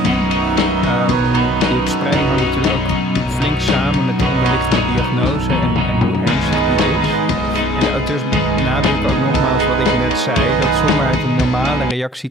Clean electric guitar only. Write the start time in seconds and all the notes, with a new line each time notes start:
0.05 B1 F#2 B2 F#3 D#4
0.30 B2 F#3 D#4
0.55 B1 F#2 B2 F#3 D#4
0.82 B2 F#3 D#4
1.34 B2 F#3 D#4
1.61 F#2 B2 F#3 D#4
2.12 B1 F#2 B2 F#3 D#4
2.39 B2 F#3 D#4
2.64 B1 F#2 B2 F#3 D#4
2.89 B2 F#3 D#4
3.42 B2 F#3 D#4
3.67 F#2 B2 F#3 D#4
4.20 B1 F#2 B2 F#3 D#4
4.46 B2 F#3 D#4
4.72 B1 F#2 B2 F#3 D#4
4.98 B2 F#3 D#4
5.50 B2 F#3 D#4
5.75 F#2 B2 F#3 D#4
6.27 G#2 D#3 G#3 B3 D#4 G#4
6.53 G#3 B3 D#4 G#4
6.78 G#2 D#3 G#3 B3 D#4 G#4
7.04 G#3 B3 D#4 G#4
7.54 G#3 B3 D#4 G#4
7.81 G#3 B3 D#4 G#4
8.32 G#2 D#3 G#3 B3 D#4 G#4
8.57 G#3 B3 D#4 G#4
8.82 G#2 D#3 G#3 B3 D#4 G#4
9.08 G#3 B3 D#4 G#4
9.59 G#3 B3 D#4 G#4
9.85 G#3 B3 D#4 G#4
10.36 G#2 D#3 G#3 B3 D#4 G#4
10.61 G#3 B3 D#4 G#4
10.86 G#2 D#3 G#3 B3 D#4 G#4
11.13 G#3 B3 D#4 G#4
11.64 G#3 B3 D#4 G#4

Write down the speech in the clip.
Ja. Um, de spreiding hangt natuurlijk ook flink samen met de onderliggende diagnose en, en hoe ernstig die is. En de auteurs benadrukken ook nogmaals wat ik net zei: dat somberheid een normale reactie